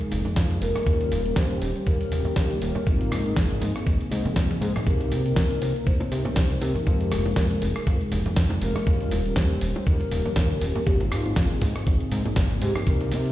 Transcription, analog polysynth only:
0, 0, Header, 1, 2, 480
1, 0, Start_track
1, 0, Key_signature, -4, "major"
1, 0, Tempo, 500000
1, 833, Time_signature, 4, 2, 24, 8
1, 12785, End_track
2, 0, Start_track
2, 0, Title_t, "Analog polysynth"
2, 0, Program_c, 0, 90
2, 0, Note_on_c, 0, 56, 83
2, 0, Note_on_c, 0, 58, 74
2, 0, Note_on_c, 0, 63, 72
2, 0, Note_on_c, 0, 68, 91
2, 802, Note_off_c, 0, 56, 0
2, 805, Note_off_c, 0, 58, 0
2, 808, Note_off_c, 0, 63, 0
2, 811, Note_off_c, 0, 68, 0
2, 825, Note_on_c, 0, 55, 90
2, 828, Note_on_c, 0, 58, 80
2, 832, Note_on_c, 0, 61, 79
2, 835, Note_on_c, 0, 65, 97
2, 1171, Note_off_c, 0, 55, 0
2, 1173, Note_off_c, 0, 58, 0
2, 1174, Note_off_c, 0, 61, 0
2, 1176, Note_off_c, 0, 65, 0
2, 1196, Note_on_c, 0, 55, 85
2, 1202, Note_on_c, 0, 58, 75
2, 1209, Note_on_c, 0, 61, 76
2, 1215, Note_on_c, 0, 67, 91
2, 2722, Note_off_c, 0, 55, 0
2, 2725, Note_off_c, 0, 58, 0
2, 2729, Note_off_c, 0, 61, 0
2, 2731, Note_off_c, 0, 67, 0
2, 2748, Note_on_c, 0, 58, 87
2, 2750, Note_on_c, 0, 60, 77
2, 2753, Note_on_c, 0, 63, 81
2, 2756, Note_on_c, 0, 65, 96
2, 3092, Note_off_c, 0, 58, 0
2, 3094, Note_off_c, 0, 60, 0
2, 3095, Note_off_c, 0, 63, 0
2, 3096, Note_off_c, 0, 65, 0
2, 3118, Note_on_c, 0, 58, 81
2, 3123, Note_on_c, 0, 60, 77
2, 3129, Note_on_c, 0, 63, 73
2, 3136, Note_on_c, 0, 68, 92
2, 4643, Note_off_c, 0, 58, 0
2, 4646, Note_off_c, 0, 60, 0
2, 4649, Note_off_c, 0, 63, 0
2, 4652, Note_off_c, 0, 68, 0
2, 4666, Note_on_c, 0, 58, 86
2, 4669, Note_on_c, 0, 60, 80
2, 4673, Note_on_c, 0, 63, 78
2, 4675, Note_on_c, 0, 67, 97
2, 5012, Note_off_c, 0, 58, 0
2, 5013, Note_off_c, 0, 60, 0
2, 5015, Note_off_c, 0, 63, 0
2, 5016, Note_off_c, 0, 67, 0
2, 5033, Note_on_c, 0, 58, 84
2, 5039, Note_on_c, 0, 60, 76
2, 5046, Note_on_c, 0, 63, 76
2, 5053, Note_on_c, 0, 70, 89
2, 6561, Note_off_c, 0, 58, 0
2, 6564, Note_off_c, 0, 60, 0
2, 6567, Note_off_c, 0, 63, 0
2, 6570, Note_off_c, 0, 70, 0
2, 6585, Note_on_c, 0, 56, 89
2, 6588, Note_on_c, 0, 58, 81
2, 6595, Note_on_c, 0, 67, 98
2, 6931, Note_off_c, 0, 56, 0
2, 6933, Note_off_c, 0, 58, 0
2, 6936, Note_off_c, 0, 67, 0
2, 6956, Note_on_c, 0, 56, 83
2, 6962, Note_on_c, 0, 58, 77
2, 6970, Note_on_c, 0, 63, 76
2, 6976, Note_on_c, 0, 68, 91
2, 8482, Note_off_c, 0, 56, 0
2, 8485, Note_off_c, 0, 58, 0
2, 8489, Note_off_c, 0, 63, 0
2, 8492, Note_off_c, 0, 68, 0
2, 8505, Note_on_c, 0, 55, 90
2, 8514, Note_on_c, 0, 65, 98
2, 8851, Note_off_c, 0, 55, 0
2, 8855, Note_off_c, 0, 65, 0
2, 8875, Note_on_c, 0, 55, 83
2, 8881, Note_on_c, 0, 58, 75
2, 8887, Note_on_c, 0, 61, 76
2, 8893, Note_on_c, 0, 67, 88
2, 10402, Note_off_c, 0, 55, 0
2, 10404, Note_off_c, 0, 58, 0
2, 10408, Note_off_c, 0, 61, 0
2, 10411, Note_off_c, 0, 67, 0
2, 10426, Note_on_c, 0, 58, 89
2, 10430, Note_on_c, 0, 60, 80
2, 10433, Note_on_c, 0, 63, 79
2, 10435, Note_on_c, 0, 65, 100
2, 10771, Note_off_c, 0, 58, 0
2, 10773, Note_off_c, 0, 60, 0
2, 10775, Note_off_c, 0, 63, 0
2, 10776, Note_off_c, 0, 65, 0
2, 10796, Note_on_c, 0, 58, 86
2, 10802, Note_on_c, 0, 60, 76
2, 10810, Note_on_c, 0, 63, 76
2, 10816, Note_on_c, 0, 68, 91
2, 12322, Note_off_c, 0, 58, 0
2, 12325, Note_off_c, 0, 60, 0
2, 12329, Note_off_c, 0, 63, 0
2, 12332, Note_off_c, 0, 68, 0
2, 12349, Note_on_c, 0, 58, 91
2, 12351, Note_on_c, 0, 60, 82
2, 12355, Note_on_c, 0, 63, 81
2, 12359, Note_on_c, 0, 67, 100
2, 12693, Note_off_c, 0, 58, 0
2, 12694, Note_off_c, 0, 60, 0
2, 12696, Note_off_c, 0, 63, 0
2, 12698, Note_off_c, 0, 67, 0
2, 12717, Note_on_c, 0, 58, 82
2, 12725, Note_on_c, 0, 60, 75
2, 12731, Note_on_c, 0, 63, 74
2, 12737, Note_on_c, 0, 70, 90
2, 12785, Note_off_c, 0, 58, 0
2, 12785, Note_off_c, 0, 60, 0
2, 12785, Note_off_c, 0, 63, 0
2, 12785, Note_off_c, 0, 70, 0
2, 12785, End_track
0, 0, End_of_file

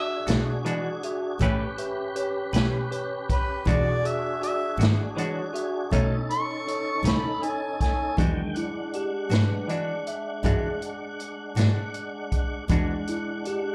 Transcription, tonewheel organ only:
0, 0, Header, 1, 2, 480
1, 0, Start_track
1, 0, Tempo, 753012
1, 2337, Time_signature, 12, 3, 24, 8
1, 8760, End_track
2, 0, Start_track
2, 0, Title_t, "Tonewheel organ"
2, 0, Program_c, 0, 16
2, 0, Note_on_c, 0, 62, 55
2, 0, Note_on_c, 0, 66, 58
2, 0, Note_on_c, 0, 68, 59
2, 881, Note_off_c, 0, 62, 0
2, 883, Note_off_c, 0, 66, 0
2, 884, Note_off_c, 0, 68, 0
2, 902, Note_on_c, 0, 61, 62
2, 905, Note_on_c, 0, 71, 61
2, 906, Note_on_c, 0, 67, 63
2, 2324, Note_off_c, 0, 61, 0
2, 2326, Note_off_c, 0, 71, 0
2, 2327, Note_off_c, 0, 67, 0
2, 2338, Note_on_c, 0, 68, 55
2, 2342, Note_on_c, 0, 66, 61
2, 2343, Note_on_c, 0, 62, 57
2, 3762, Note_off_c, 0, 68, 0
2, 3764, Note_off_c, 0, 62, 0
2, 3764, Note_off_c, 0, 66, 0
2, 3773, Note_on_c, 0, 69, 60
2, 3779, Note_on_c, 0, 63, 56
2, 3781, Note_on_c, 0, 61, 59
2, 5199, Note_off_c, 0, 69, 0
2, 5202, Note_off_c, 0, 63, 0
2, 5203, Note_off_c, 0, 61, 0
2, 5214, Note_on_c, 0, 79, 47
2, 5218, Note_on_c, 0, 56, 44
2, 5226, Note_on_c, 0, 51, 47
2, 5441, Note_off_c, 0, 56, 0
2, 5445, Note_on_c, 0, 78, 49
2, 5449, Note_on_c, 0, 56, 50
2, 5449, Note_on_c, 0, 62, 49
2, 5454, Note_off_c, 0, 79, 0
2, 5460, Note_off_c, 0, 51, 0
2, 8063, Note_off_c, 0, 78, 0
2, 8065, Note_off_c, 0, 56, 0
2, 8065, Note_off_c, 0, 62, 0
2, 8086, Note_on_c, 0, 62, 55
2, 8089, Note_on_c, 0, 56, 54
2, 8094, Note_on_c, 0, 78, 56
2, 8760, Note_off_c, 0, 56, 0
2, 8760, Note_off_c, 0, 62, 0
2, 8760, Note_off_c, 0, 78, 0
2, 8760, End_track
0, 0, End_of_file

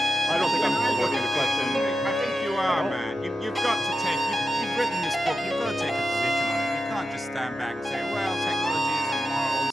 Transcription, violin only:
0, 0, Header, 1, 2, 480
1, 0, Start_track
1, 0, Tempo, 500000
1, 9316, End_track
2, 0, Start_track
2, 0, Title_t, "Violin"
2, 0, Program_c, 0, 40
2, 0, Note_on_c, 0, 80, 113
2, 419, Note_on_c, 0, 82, 96
2, 433, Note_off_c, 0, 80, 0
2, 1093, Note_on_c, 0, 80, 93
2, 1107, Note_off_c, 0, 82, 0
2, 1678, Note_on_c, 0, 73, 84
2, 1692, Note_off_c, 0, 80, 0
2, 2110, Note_off_c, 0, 73, 0
2, 2110, Note_on_c, 0, 74, 84
2, 2225, Note_off_c, 0, 74, 0
2, 2225, Note_on_c, 0, 73, 84
2, 2350, Note_off_c, 0, 73, 0
2, 2350, Note_on_c, 0, 74, 84
2, 2465, Note_off_c, 0, 74, 0
2, 2465, Note_on_c, 0, 73, 84
2, 2890, Note_off_c, 0, 73, 0
2, 3413, Note_on_c, 0, 80, 84
2, 3766, Note_on_c, 0, 82, 89
2, 3781, Note_off_c, 0, 80, 0
2, 4156, Note_on_c, 0, 80, 81
2, 4170, Note_off_c, 0, 82, 0
2, 4294, Note_on_c, 0, 82, 84
2, 4309, Note_off_c, 0, 80, 0
2, 4401, Note_off_c, 0, 82, 0
2, 4401, Note_on_c, 0, 82, 50
2, 4444, Note_on_c, 0, 80, 70
2, 4458, Note_off_c, 0, 82, 0
2, 4590, Note_on_c, 0, 82, 78
2, 4605, Note_off_c, 0, 80, 0
2, 4705, Note_off_c, 0, 82, 0
2, 4711, Note_on_c, 0, 82, 69
2, 4830, Note_on_c, 0, 80, 70
2, 4844, Note_off_c, 0, 82, 0
2, 4934, Note_on_c, 0, 77, 77
2, 4948, Note_off_c, 0, 80, 0
2, 5050, Note_on_c, 0, 75, 72
2, 5064, Note_off_c, 0, 77, 0
2, 5165, Note_on_c, 0, 77, 69
2, 5180, Note_off_c, 0, 75, 0
2, 5285, Note_on_c, 0, 73, 71
2, 5300, Note_off_c, 0, 77, 0
2, 5432, Note_on_c, 0, 75, 69
2, 5447, Note_off_c, 0, 73, 0
2, 5571, Note_on_c, 0, 80, 56
2, 5585, Note_off_c, 0, 75, 0
2, 5647, Note_on_c, 0, 77, 90
2, 5661, Note_off_c, 0, 80, 0
2, 6869, Note_off_c, 0, 77, 0
2, 7534, Note_on_c, 0, 80, 53
2, 7622, Note_on_c, 0, 77, 68
2, 7636, Note_off_c, 0, 80, 0
2, 7935, Note_on_c, 0, 80, 80
2, 7950, Note_off_c, 0, 77, 0
2, 8179, Note_on_c, 0, 82, 82
2, 8194, Note_off_c, 0, 80, 0
2, 8757, Note_on_c, 0, 80, 75
2, 8772, Note_off_c, 0, 82, 0
2, 8885, Note_on_c, 0, 82, 83
2, 8899, Note_off_c, 0, 80, 0
2, 9316, Note_off_c, 0, 82, 0
2, 9316, End_track
0, 0, End_of_file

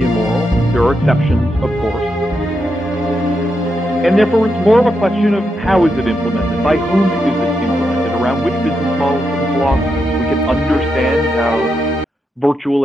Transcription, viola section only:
0, 0, Header, 1, 2, 480
1, 0, Start_track
1, 0, Tempo, 515021
1, 1442, Time_signature, 4, 2, 24, 8
1, 4309, Tempo, 509338
1, 11301, End_track
2, 0, Start_track
2, 0, Title_t, "Viola section"
2, 0, Program_c, 0, 48
2, 0, Note_on_c, 0, 53, 50
2, 444, Note_off_c, 0, 53, 0
2, 476, Note_on_c, 0, 58, 60
2, 839, Note_off_c, 0, 58, 0
2, 853, Note_on_c, 0, 60, 53
2, 966, Note_on_c, 0, 62, 59
2, 967, Note_off_c, 0, 60, 0
2, 1443, Note_on_c, 0, 68, 41
2, 1445, Note_off_c, 0, 62, 0
2, 1447, Note_off_c, 0, 68, 0
2, 1447, Note_on_c, 0, 68, 48
2, 5234, Note_off_c, 0, 68, 0
2, 5268, Note_on_c, 0, 74, 52
2, 5271, Note_on_c, 0, 70, 53
2, 9066, Note_off_c, 0, 74, 0
2, 9067, Note_off_c, 0, 70, 0
2, 9101, Note_on_c, 0, 75, 54
2, 9105, Note_on_c, 0, 70, 53
2, 11301, Note_off_c, 0, 70, 0
2, 11301, Note_off_c, 0, 75, 0
2, 11301, End_track
0, 0, End_of_file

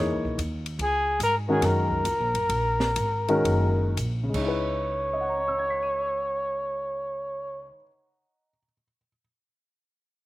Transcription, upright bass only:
0, 0, Header, 1, 2, 480
1, 0, Start_track
1, 0, Tempo, 414651
1, 921, Time_signature, 4, 2, 24, 8
1, 2376, Tempo, 465839
1, 3816, Tempo, 540541
1, 4776, Tempo, 583090
1, 9489, End_track
2, 0, Start_track
2, 0, Title_t, "Upright bass"
2, 0, Program_c, 0, 32
2, 0, Note_on_c, 0, 40, 89
2, 132, Note_off_c, 0, 40, 0
2, 132, Note_on_c, 0, 37, 53
2, 282, Note_off_c, 0, 37, 0
2, 289, Note_on_c, 0, 35, 65
2, 433, Note_off_c, 0, 35, 0
2, 440, Note_on_c, 0, 39, 90
2, 903, Note_off_c, 0, 39, 0
2, 912, Note_on_c, 0, 37, 86
2, 1378, Note_off_c, 0, 37, 0
2, 1384, Note_on_c, 0, 44, 78
2, 1859, Note_off_c, 0, 44, 0
2, 1871, Note_on_c, 0, 42, 90
2, 2357, Note_off_c, 0, 42, 0
2, 2369, Note_on_c, 0, 37, 89
2, 2524, Note_off_c, 0, 37, 0
2, 2524, Note_on_c, 0, 34, 60
2, 2667, Note_off_c, 0, 34, 0
2, 2673, Note_on_c, 0, 30, 63
2, 2820, Note_off_c, 0, 30, 0
2, 2829, Note_on_c, 0, 34, 81
2, 3295, Note_off_c, 0, 34, 0
2, 3313, Note_on_c, 0, 32, 82
2, 3801, Note_off_c, 0, 32, 0
2, 3809, Note_on_c, 0, 30, 90
2, 4262, Note_off_c, 0, 30, 0
2, 4275, Note_on_c, 0, 34, 91
2, 4597, Note_off_c, 0, 34, 0
2, 4607, Note_on_c, 0, 37, 81
2, 7385, Note_off_c, 0, 37, 0
2, 9489, End_track
0, 0, End_of_file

